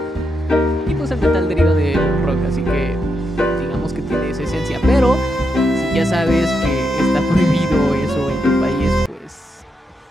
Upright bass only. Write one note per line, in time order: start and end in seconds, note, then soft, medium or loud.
0.15 0.74 D#2 medium
0.87 1.16 C#2 medium
1.22 1.52 D#2 medium
1.58 1.88 F2 medium
1.94 2.53 G1 medium
2.65 2.95 A1 medium
3.02 3.61 G1 medium
3.74 4.04 F1 medium
4.11 4.40 G1 medium
4.47 4.76 A1 medium
4.83 5.29 C2 medium
5.39 5.82 C2 medium
5.91 6.20 A#1 medium
6.27 6.57 C2 medium
6.63 7.22 C2 medium
7.35 7.65 G1 medium
7.71 8.17 F1 medium
8.28 8.71 F1 medium
8.80 9.06 E1 medium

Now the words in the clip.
Y pues el metal deriva del rock, así que digamos que tiene esa esencia. Pero si ya sabes que está prohibido eso en tu país, pues